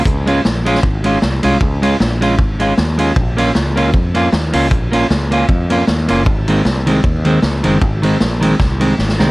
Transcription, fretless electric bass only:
X:1
M:4/4
L:1/8
Q:"Swing" 1/4=155
K:Db
V:1 name="Fretless electric bass" clef=bass
D,,2 B,,,2 A,,,2 C,, C,, | D,,2 B,,,2 A,,,2 E,,2 | B,,,2 D,,2 F,,2 E,, D,, | B,,,2 D,,2 F,,2 E,, G,,, |
A,,,2 C,,2 E,,2 D,, G,,, | A,,,2 B,,,2 C,,2 A,,, C,, |]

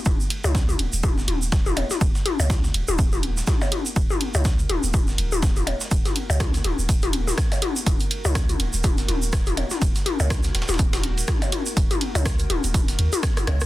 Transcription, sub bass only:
X:1
M:4/4
L:1/16
Q:"Swing 16ths" 1/4=123
K:Ebm
V:1 name="Sub bass" clef=bass
E,,, z2 D,,2 z E,,, E,,,2 z E,,,4 z2 | E,,, z2 D,,2 z E,,, E,,,4 z4 z | E,,, z2 D,,2 z E,,, E,,,2 z E,,,4 z2 | E,,, z2 D,,2 z E,,, E,,,4 z4 z |
E,,, z2 D,,2 z E,,, E,,,2 z E,,,4 z2 | E,,, z2 D,,2 z E,,, E,,,4 z4 z | E,,, z2 D,,2 z E,,, E,,,2 z E,, z3 D,, z |]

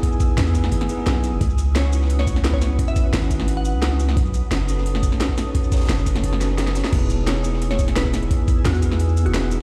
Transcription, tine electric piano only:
X:1
M:4/4
L:1/16
Q:1/4=174
K:E
V:1 name="Tine electric piano"
[B,DEGB]6 [B,DEGB]4 [B,DEGB] [B,DEGB]4- [B,DEGB] | z6 [CDEFB]6 [B,CEFB]4- | [B,CEFB]6 [CDEFB]6 [CDEFB]4 | z6 [CDFAB]6 [CDFAB]4- |
[CDFAB]6 [CDFAB]4 [CDFAB] [CDFAB]4- [CDFAB] | [B,DEGB]6 [B,DEGB]6 [B,DEGB]4- | [B,DEGB]6 [B,DEGB]6 [B,DEGB]4 |]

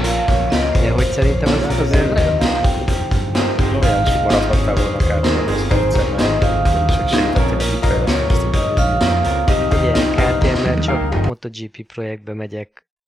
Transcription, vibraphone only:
X:1
M:4/4
L:1/16
Q:1/4=127
K:Ab
V:1 name="Vibraphone"
f4 e2 c4 c2 d2 d2 | e4 f2 g8 z2 | f4 e2 d2 c2 c2 B4 | c3/2 c/2 d2 e2 f8 z2 |
z4 d2 d2 e2 f6 | e12 z4 |]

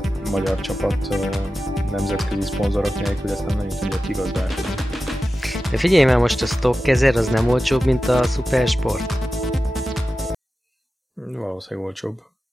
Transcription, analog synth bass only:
X:1
M:4/4
L:1/16
Q:1/4=139
K:Gdor
V:1 name="Analog synth bass" clef=bass
z G,,, G,,, G,,, z G,,, G,,, G,,, z G,,, G,,, G,,, z G,,, G,,, G,,, | z G,,, G,,, G,,, z G,,, G,,, G,,, z A,,, A,,, A,,, z G,,, G,,, G,,, | z G,,, G,,, G,,, z G,,, G,,, G,,, z =B,,, B,,, B,,, z G,,, G,,, G,,, | z A,,, A,,, A,,, z A,,, A,,, A,,, z C,, C,, C,, z A,,, A,,, A,,, |
z A,,, A,,, A,,, z A,,, A,,, A,,, z A,,, A,,, A,,, z A,,, A,,, A,,, | z A,,, A,,, A,,, z A,,, A,,, A,,, z C,, C,, C,, z A,,, A,,, A,,, |]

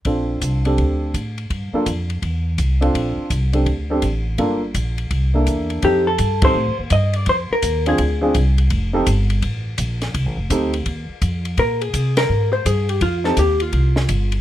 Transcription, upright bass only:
X:1
M:4/4
L:1/8
Q:"Swing" 1/4=167
K:Fmix
V:1 name="Upright bass" clef=bass
B,,,2 C,,2 D,,2 A,,2 | G,, z F,,2 =E,,2 C,,2 | B,,, z C,,2 D,,2 A,,,2 | G,,,2 B,,,2 C,,2 =E,,2 |
F,,2 G,,2 (3A,, F,, E,, G,,2 | F,, z E,,2 D,,2 C,,2 | F,,,2 G,,,2 A,,,2 B,,,2 | (3C,, A,,, F,,, D,,2 E,, z F,,2 |
B,,2 C,2 _A,,2 G,,2 | F,,2 E,,2 C,,2 G,,,2 |]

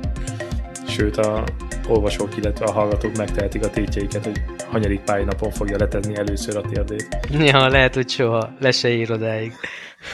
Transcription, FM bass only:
X:1
M:4/4
L:1/16
Q:"Swing 16ths" 1/4=125
K:Fm
V:1 name="FM bass" clef=bass
z F,,, z8 z C,, z B,,, F,,,2 | z F,,, z6 F,,, z2 F,,,2 F,,, z F,,, | z F,,, z8 z C,, z B,,, F,,,2 | z F,,, z6 F,,, z2 F,,,4 z |
F,,,2 z12 z2 |]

